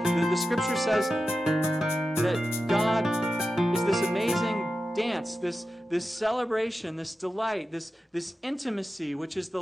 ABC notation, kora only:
X:1
M:12/8
L:1/8
Q:3/8=114
K:Bb
V:1 name="Kora"
[cf] c2 c d2 E c2 E B2- | B f2 f g2 B g2 B f2- | f z8 z3 | z12 |]
V:2 name="Kora"
F,2 z C2 A z2 E,2 E2 | B,,2 z F,2 D2 z F,2 B,2 | [F,Ff]12- | [F,Ff]12 |]